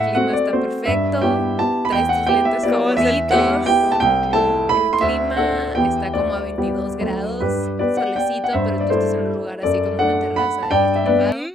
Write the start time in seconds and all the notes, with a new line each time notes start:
Already playing: A2 E5 F#5
0.15 A3 C4 F#4 F#5
0.33 D5
0.53 A3 C4 F#4 C5
0.86 G2 E5
1.22 B3 E4 G4 G5
1.59 B3 E4 G4 A5
1.85 B5
1.92 E2 G5
2.09 F#5
2.27 B3 E4 G4 G5
2.45 E5
2.63 B3 E4 G4 D5
2.97 E2 E5
3.31 B3 E4 G4 F#5
3.66 B3 E4 G4 G5
3.92 A5
4.00 C2 G5
4.33 A3 E4 A4 A5
4.69 A3 E4 A4 B5
4.93 C6
5.01 D2 E5
5.37 A3 D4 A4 F#5
5.75 E2 E3 B3 G4 G5
6.13 D2 D5
6.58 G3 B3 G4
7.00 D2 F#3 A3 A4
7.40 G2 G4 B4
7.79 B3 G4 B4 D5
7.97 D5 F#5
8.16 D5 G5
8.44 F#5
8.53 G2 C5 E5
8.81 D5
8.90 A3 E4 A4 C5
9.63 F#2 A4 D5
9.99 A3 D4 D5 F#5
10.36 F#5 B5
10.63 A5
10.71 G2 D5 G5
10.96 E5
11.06 B3 D4 B4 D5